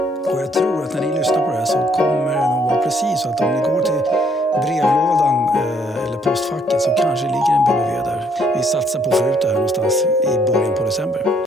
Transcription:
0.00 0.27 C#4 medium
0.00 0.26 F#4 medium
0.00 0.26 A#4 medium
0.00 0.24 C#5 medium
0.00 0.25 C#5 medium
0.26 0.55 C#4 soft
0.26 0.54 F#4 medium
0.26 0.55 C#5 medium
0.54 0.98 D#4 medium
0.54 0.98 F#4 loud
0.54 0.98 A#4 medium
0.54 0.96 C#5 medium
0.98 1.26 D#4 soft
0.98 1.26 F#4 soft
0.98 1.27 C#5 medium
0.98 1.14 C#5 medium
1.14 1.22 D#5 medium
1.23 1.69 A#4 medium
1.23 1.28 F#5 medium
1.27 1.70 D#4 medium
1.27 1.69 F#4 medium
1.27 1.68 C#5 medium
1.27 1.72 F5 medium
1.69 1.97 D#4 soft
1.69 1.97 F#4 soft
1.69 1.98 C#5 medium
1.69 1.94 F#5 medium
1.96 2.70 D#4 medium
1.96 2.70 F#4 medium
1.96 2.69 A#4 medium
1.96 2.70 C#5 medium
1.96 2.00 F5 medium
2.00 2.35 D#5 medium
2.35 2.42 G#5 medium
2.41 2.71 F#5 medium
2.69 3.41 D#4 medium
2.69 3.41 F#4 medium
2.69 3.40 A#4 medium
2.69 3.41 C#5 medium
2.69 3.43 F5 loud
3.39 3.84 D#4 medium
3.39 3.83 G#4 medium
3.39 3.84 A#4 medium
3.39 3.82 C5 medium
3.39 3.62 D#5 medium
3.62 4.08 C#5 medium
3.83 4.11 D#4 soft
3.83 4.12 G#4 soft
3.83 4.12 C5 medium
4.07 4.55 D#5 loud
4.07 4.12 F5 medium
4.11 4.55 D#4 medium
4.11 4.55 G#4 medium
4.11 4.55 A#4 medium
4.11 4.53 C5 medium
4.53 4.81 D#4 soft
4.53 4.82 G#4 soft
4.53 4.83 C5 soft
4.53 4.83 F#5 medium
4.82 5.53 D#4 medium
4.82 5.54 G#4 medium
4.82 5.53 A#4 medium
4.82 5.55 C5 medium
4.82 5.50 G#5 loud
5.54 5.97 D#4 medium
5.54 5.96 G#4 medium
5.54 5.97 A#4 medium
5.54 5.95 C5 medium
5.96 6.25 D#4 soft
5.96 6.25 G#4 soft
5.96 6.24 C5 medium
6.25 6.69 F4 medium
6.25 6.68 G#4 medium
6.25 6.69 C5 medium
6.25 6.66 C#5 medium
6.68 6.97 F4 soft
6.68 6.97 G#4 soft
6.68 6.97 C#5 medium
6.68 6.84 C#5 medium
6.84 6.99 D#5 loud
6.97 7.67 F4 medium
6.97 7.69 G#4 medium
6.97 7.66 C5 medium
6.97 7.69 C#5 medium
6.97 7.34 F5 medium
7.33 7.41 A#5 medium
7.41 7.65 G#5 loud
7.66 8.39 F4 medium
7.66 8.41 G#4 medium
7.66 8.38 C5 medium
7.66 8.41 C#5 medium
7.66 7.71 F#5 medium
7.70 8.35 F5 medium
8.36 9.10 C5 medium
8.36 8.41 F5 medium
8.40 9.11 F4 medium
8.40 9.12 G#4 medium
8.40 9.12 C#5 medium
8.40 9.07 D#5 loud
9.08 9.54 F#4 medium
9.08 9.54 A#4 medium
9.08 9.85 C#5 medium
9.08 9.13 D#5 medium
9.12 9.54 G#4 medium
9.12 9.53 C#5 medium
9.54 9.81 F#4 soft
9.54 9.82 G#4 soft
9.54 9.82 C#5 medium
9.82 10.26 F#4 medium
9.82 10.25 G#4 medium
9.82 10.25 A#4 medium
9.82 10.52 C5 medium
10.25 10.52 F#4 soft
10.25 10.53 G#4 medium
10.25 10.53 C#5 medium
10.51 11.24 F#4 medium
10.51 11.26 G#4 medium
10.51 11.23 A#4 medium
10.51 11.26 C#5 medium
10.51 10.56 D#5 soft
10.57 11.45 C#5 medium
11.24 11.45 F#4 medium
11.24 11.45 G#4 medium
11.24 11.45 A#4 medium
11.24 11.45 C#5 medium

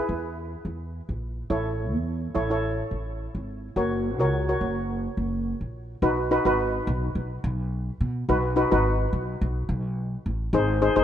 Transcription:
0.00 0.62 E4 medium
0.00 0.62 G#4 medium
0.00 0.62 B4 medium
0.09 0.54 E2 medium
0.65 1.00 E2 medium
1.09 1.42 A#1 medium
1.50 1.93 A1 medium
1.50 2.01 E4 medium
1.50 2.02 A4 medium
1.50 2.02 C#5 medium
1.93 2.26 E2 medium
2.35 2.80 A1 medium
2.35 2.44 E4 medium
2.35 2.44 A4 medium
2.35 2.44 C#5 medium
2.50 3.17 E4 medium
2.50 3.17 A4 medium
2.50 3.18 C#5 medium
2.91 3.26 A1 medium
3.35 3.68 G#1 medium
3.76 4.19 F#1 medium
3.76 4.02 F#4 medium
3.76 4.02 A#4 medium
3.76 4.02 C#5 medium
4.19 4.52 C#2 medium
4.19 4.36 F#4 medium
4.19 4.36 A#4 medium
4.19 4.36 C#5 medium
4.49 5.15 F#4 medium
4.49 5.16 A#4 medium
4.49 5.16 C#5 medium
4.61 5.06 F#1 medium
5.17 5.52 F#1 medium
5.61 5.94 A#1 medium
6.02 6.37 B1 medium
6.02 6.20 D#4 medium
6.02 6.21 F#4 medium
6.02 6.20 B4 medium
6.31 6.40 D#4 medium
6.31 6.40 F#4 medium
6.31 6.40 B4 loud
6.45 6.78 G#1 medium
6.45 7.12 D#4 medium
6.45 7.12 F#4 medium
6.45 7.13 B4 loud
6.87 7.10 B1 loud
7.15 7.38 B1 medium
7.44 7.89 B1 loud
8.01 8.23 B2 medium
8.29 8.63 B1 loud
8.29 8.46 D#4 medium
8.29 8.46 F#4 medium
8.29 8.47 B4 medium
8.56 8.65 D#4 medium
8.56 8.66 F#4 medium
8.56 8.66 B4 medium
8.71 9.05 G#1 medium
8.71 9.38 D#4 medium
8.71 9.38 F#4 medium
8.71 9.38 B4 medium
9.13 9.35 B1 medium
9.41 9.64 B1 medium
9.69 10.14 B1 loud
10.26 10.48 A1 medium
10.53 10.88 G#1 loud
10.53 10.71 D#4 medium
10.53 10.72 G#4 medium
10.53 10.72 C5 medium
10.82 10.91 D#4 medium
10.82 10.91 G#4 medium
10.82 10.91 C5 loud
10.96 11.03 F#1 medium
10.96 11.03 D#4 medium
10.96 11.03 G#4 medium
10.96 11.03 C5 loud

